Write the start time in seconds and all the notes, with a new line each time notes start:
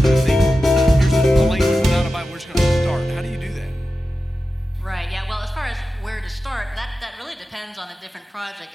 Already playing: C2
0.04 E4 G4 C5, cross-stick
0.16 closed hi-hat
0.28 G2 E4 G4 A#4, closed hi-hat
0.39 C2, kick, closed hi-hat
0.63 E4 G4 A#4, closed hi-hat
0.76 cross-stick, closed hi-hat
0.88 C2, kick, closed hi-hat
1.01 cross-stick
1.12 E4 G4 A#4, closed hi-hat
1.24 E4 G4 C5, closed hi-hat
1.36 A2, kick, closed hi-hat
1.59 G2 E4 G4 C5, cross-stick, closed hi-hat
1.73 closed hi-hat
1.82 F1 F4 A4 C5, kick, ride
2.55 F1 F4 A4 C5, kick, ride